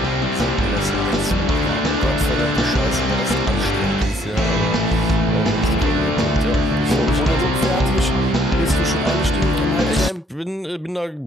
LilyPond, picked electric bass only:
\new Staff \with { instrumentName = "Picked electric bass" } { \clef bass \time 4/4 \key d \dorian \tempo 4 = 166 c,4 c,8 g,,8 g,,8 g,,8 g,,8 f,8 | d,4 d,8 d,8 d,8 d,8 b,,8 c,8 | c,4 c,8 g,,8 g,,8 g,,8 r4 | a,,8 a,,8 a,,8 a,,8 a,,8 a,,8 a,,8 cis,8 |
d,8 d,8 d,4 d,8 d,8 c,8 d,8 | c,8 c,8 c,8 c,8 c,8 c,8 c,8 c,8 | d,8 d,8 d,4 d,8 d,8 c,8 d,8 | }